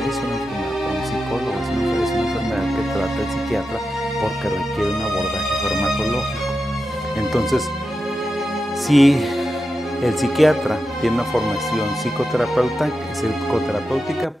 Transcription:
Already playing: double bass section A#1, cello section C#4, viola section G#4, violin section C#5 A#5
0.00 violin section G#5
0.46 double bass section C2, cello section D#4, viola section G4, violin section D#5 A5
0.50 violin section G5
1.01 cello section C4
1.50 double bass section C#2, viola section F4, violin section F5 A#5
2.53 cello section A#3, viola section C#4, violin section C#5 F5 A#5
3.66 cello section A#3, viola section A#4, violin section F5 A#5
4.21 violin section D#5
4.75 cello section G#3, violin section C#5 F5 D#6, viola section D#5
6.33 viola section C#5, violin section C#6
6.84 double bass section D#2, cello section G#3, viola section C5, violin section C5 F#5
6.88 violin section C6
7.35 cello section F#3
7.84 double bass section F2, cello section G#3, viola section G#4, violin section C#5 G#5
8.82 cello section A#3, viola section F4, violin section C#5 F5 G#5
9.35 cello section C4
9.84 cello section C#4, viola section G#4, violin section C#5 G#5
10.86 double bass section D#2, cello section C4, viola section C5, violin section F#5 G#5 C6
11.37 cello section A#3
11.87 cello section G#3
12.35 cello section C4, viola section A#4
12.40 violin section A#5
12.84 double bass section F2, cello section C#4, viola section G#4, violin section F5 G#5
13.85 double bass section F#2, cello section D#4, viola section F#4, violin section D#5 F#5 A#5

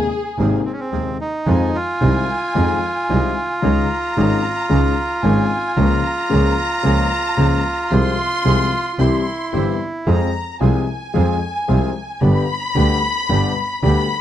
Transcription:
Already playing: violin section G#4
0.38 double bass G#1, grand piano G#1 G#2 C3 G#3 A#3 D#4, bandoneon A#3 C4 G#4
0.66 bandoneon C4
0.73 bandoneon C#4
0.80 bandoneon C4
0.92 grand piano D#1 D#2 C3 G#3 A#3 D#4, double bass D#2, bandoneon A#3 C4 G#4
1.21 bandoneon D#4
1.46 double bass F2, grand piano F2 D#3 F3 G#3 C4 F4, bandoneon D#4 F4 G#4, violin section G#5
1.76 bandoneon F4
2.01 double bass C2, grand piano C2 C3 D#3 G#3 C4 F4, bandoneon D#4 F4 G#4
2.55 grand piano F2 D#3 F3 G#3 C4 F4, double bass F2, bandoneon D#4 F4 G#4
3.09 grand piano C2 C3 D#3 G#3 C4 F4, double bass C2, bandoneon D#4 F4 G#4
3.62 grand piano C#2 C#3 D#3 G#3 C#4 G#4, double bass C#2, bandoneon C#4 D#4 G#4, violin section A#5
4.16 grand piano G#1 G#2 D#3 G#3 C#4 G#4, double bass G#1, bandoneon C#4 D#4 G#4
4.69 grand piano C#2 C#3 D#3 G#3 C#4 G#4, double bass C#2, bandoneon C#4 D#4 G#4
5.23 grand piano G#1 G#2 D#3 G#3 C#4 G#4, double bass G#1, bandoneon C#4 D#4 G#4, violin section G#5
5.77 double bass C#2, grand piano C#2 C#3 F3 A#3 C#4 G#4, bandoneon A#3 C#4 G#4, violin section A#5
6.29 grand piano C#2 C#3 F3 A#3 C#4 G#4, double bass C#2, bandoneon A#3 C#4 G#4
6.83 grand piano C#2 C#3 F3 A#3 C#4 G#4, double bass C#2, bandoneon A#3 C#4 G#4
7.37 double bass C#2, grand piano C#2 C#3 F3 A#3 C#4 G#4, bandoneon A#3 C#4 G#4
7.91 double bass C2, grand piano C2 C3 F3 G#3 C4 G#4, bandoneon C4 F4 G#4, violin section C6
8.44 grand piano C2 C3 F3 G#3 C4 G#4, double bass C2, bandoneon C4 F4 G#4
8.93 bandoneon F4
8.98 double bass C2, grand piano C2 C3 E3 G3 C4 G4, bandoneon C4 E4 G4, violin section C6
9.52 double bass G1, grand piano G1 G2 E3 G3 C4 G4, bandoneon C4 E4 G4
10.06 double bass F2, grand piano F2 F3 G#3 C4 G#4, bandoneon C4 F4 G#4, violin section A#5
10.60 grand piano C2 C3 F3 G#3 C4 G#4, double bass C2, bandoneon C4 F4 G#4, violin section G#5
11.14 grand piano F2 F3 G#3 C4 G#4, double bass F2, bandoneon C4 F4 G#4
11.68 grand piano C2 C3 F3 G#3 C4 G#4, double bass C2, bandoneon C4 F4 G#4
12.21 grand piano G1 G2 D3 G3 B3 G4, double bass G1, bandoneon B3 D4 G4, violin section B5
12.75 double bass D2, grand piano D2 D3 G3 B3 G4, bandoneon B3 D4 G4
13.29 grand piano G1 G2 D3 G3 B3 G4, double bass G1, bandoneon B3 D4 G4
13.83 double bass D2, grand piano D2 D3 G3 B3 G4, bandoneon B3 D4 G4, violin section B5

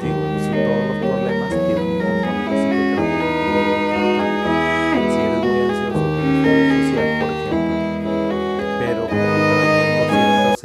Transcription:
0.03 upright piano D#2, violin G4
0.28 cello G#3
0.53 upright piano A#3 G4 C#5, violin D#4
1.01 cello G3, upright piano A#3 G4 C#5, violin G4
1.28 violin A#4
1.50 upright piano E2, cello F#3, violin C#5
1.76 violin B4
2.00 upright piano G#3 G#4 C#5, violin A#4
2.23 cello B3, violin G#4
2.47 upright piano G#3 G#4 C#5, cello C#4, violin E4
2.71 violin F#4
2.97 upright piano E2, cello D#4, violin G#4
3.20 violin B4
3.47 upright piano G#3 F#4 B4
3.94 upright piano G#3 F#4 B4, violin F#4
4.20 violin G#4
4.45 upright piano E2, cello E4
4.94 upright piano G#3 F#4 B4, cello B3, violin E4
5.42 upright piano G#3 F#4 B4, violin F#4
5.69 violin G#4
5.93 upright piano D#2, violin G4
6.21 cello C#4
6.44 upright piano A#3 G4 D#5, violin A#4
6.70 violin G#4
6.96 cello A#3, upright piano A#3 G4 D#5, violin A#4
7.21 violin G4
7.50 upright piano E2, cello G#3, violin E4
8.05 upright piano C#4 G#4 B4, violin E4
8.31 violin F#4
8.58 upright piano C#4 G#4 B4, violin G#4
8.86 violin E4
9.11 upright piano G#2, cello D#3, viola B3, harp G#4, violin D#5
9.24 upright piano B4
9.37 upright piano D#4, harp D#5
9.49 harp B4, upright piano B4
9.62 upright piano D#4, viola D#4, harp G#4
9.75 upright piano B4
9.87 upright piano B3, harp B4
9.99 upright piano B4, harp D#5
10.11 cello G#3, viola C#4, upright piano D#4, harp G#4, violin G#5
10.23 upright piano B4, harp D#5
10.36 viola B3, upright piano C#5, harp D#5
10.49 upright piano B4, harp D#5

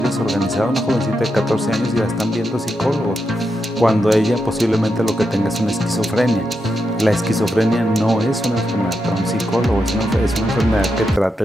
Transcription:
Already playing: ambient pad A#2 C#4 G#4 D#5 A#5, analog synth pad A#3 F4 D#5
0.04 synth stab C#3 G#3 C#4, synth pluck A#3, shekere
0.17 synth pluck F4
0.28 synth pluck C#4, shekere
0.41 synth pluck A#3, shekere
0.52 synth pluck F4, shekere
0.65 synth pluck C#4
0.76 synth pluck A#3, shekere
0.88 synth stab C#3 G#3 C#4, synth pluck F4, shekere
1.00 synth pluck C#4, shekere
1.13 synth pluck A#3
1.24 synth pluck A#3, shekere
1.36 synth stab C#3 G#3 C#4, synth pluck G#3, shekere
1.48 synth pluck F3, shekere
1.61 synth pluck G#3
1.72 synth stab C#3 G#3 C#4, synth pluck A#3, shekere
1.84 synth pluck A#3, shekere
1.96 synth stab A#2 F3 A#3, analog synth pad A#3 G#4 C#5, synth pluck A#3, riser, shekere
2.08 synth pluck F4
2.20 synth pluck C#4, closed hi-hat, shekere
2.32 synth pluck A#3, low conga, shekere
2.44 synth pluck F4, shekere
2.57 synth pluck C#4
2.68 synth pluck A#3, ambient pad F5, closed hi-hat, shekere
2.80 synth stab A#2 F3 A#3, synth pluck F4, shekere
2.92 synth pluck C#4, shekere
3.05 synth pluck A#3, low conga
3.16 synth pluck F4, closed hi-hat, shekere
3.28 synth stab A#2 F3 A#3, synth pluck C#4, shekere
3.40 synth pluck A#3, shekere
3.53 synth pluck F4
3.64 synth pluck C#4, closed hi-hat, shekere
3.76 synth pluck A#3, low conga, shekere
3.88 synth stab A#2 F3 A#3, synth pluck F4, shekere
4.00 synth pluck C#4
4.12 synth pluck A#3, closed hi-hat, shekere
4.24 synth pluck F4, shekere
4.36 synth pluck C#4, shekere
4.49 synth pluck A#3, low conga
4.60 synth pluck F4, closed hi-hat, shekere
4.72 synth stab A#2 F3 A#3, synth pluck C#4, shekere
4.84 synth pluck A#3, shekere
4.97 synth pluck F4
5.08 synth pluck C#4, closed hi-hat, shekere
5.20 synth stab A#2 F3 A#3, synth pluck A#3, low conga, shekere
5.32 synth pluck F4, shekere
5.45 synth pluck C#4
5.56 synth pluck A#3, closed hi-hat, shekere
5.68 synth pluck F4, shekere
5.80 synth stab A#2 F3 A#3, synth pluck C#4, analog synth pad A#4, shekere
5.92 synth pluck A#3, low conga
6.03 synth pluck F4, closed hi-hat, shekere
6.16 synth pluck C#4, shekere
6.28 synth pluck A#3, shekere
6.40 synth pluck F4
6.51 synth pluck C#4, closed hi-hat, shekere
6.64 synth stab A#2 F3 A#3, synth pluck A#3, low conga, shekere
6.76 synth pluck F4, shekere
6.89 synth pluck C#4
7.00 synth pluck A#3, closed hi-hat, shekere
7.12 synth stab A#2 F3 A#3, synth pluck F4, shekere
7.24 synth pluck C#4, shekere
7.36 synth pluck A#3, low conga
7.48 synth pluck F4, closed hi-hat, shekere
7.60 synth pluck C#4, shekere
7.72 synth stab A#2 F3 A#3, synth pluck A#3, shekere
7.84 synth pluck F4
7.96 synth pluck C#4, closed hi-hat, shekere
8.08 synth pluck A#3, low conga, shekere
8.20 synth pluck F4, shekere
8.32 synth pluck C#4
8.44 synth pluck A#3, closed hi-hat, shekere
8.56 synth stab A#2 F3 A#3, synth pluck F4, shekere
8.68 synth pluck C#4, shekere
8.80 synth pluck A#3, low conga
8.92 synth pluck C#5, closed hi-hat, shekere
9.04 synth stab A#2 F3 A#3, synth pluck F4, shekere
9.16 synth pluck G#3, shekere
9.28 synth pluck A#4
9.40 synth stab A#2 F3 A#3, synth pluck F4, closed hi-hat, shekere
9.52 synth pluck A#3, low conga, shekere
9.64 ambient pad A#2, synth stab C#3 G#3 C#4, synth pluck A#3, analog synth pad F4 C#5, kick, mid tom, shekere
9.77 synth pluck F4
9.88 synth pluck C#4, closed hi-hat, shekere
10.01 synth pluck A#3, mid tom, low conga, shekere
10.12 synth pluck F4, kick, shekere
10.24 synth pluck C#4
10.36 synth pluck A#3, closed hi-hat, mid tom, shekere
10.48 synth stab C#3 G#3 C#4, synth pluck F4, shekere
10.60 synth stab C#3 G#3 C#4, synth pluck A#3, kick, mid tom, shekere
10.72 synth pluck F4, low conga
10.84 synth pluck C#4, closed hi-hat, shekere
10.96 synth pluck A#3, shekere
11.08 synth pluck F4, kick, shekere

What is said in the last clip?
desorganizada, una jovencita de 14 años y la están viendo psicólogos, cuando ella posiblemente lo que tenga es una esquizofrenia. La esquizofrenia no es una enfermedad para un psicólogo, es una, es una enfermedad que trata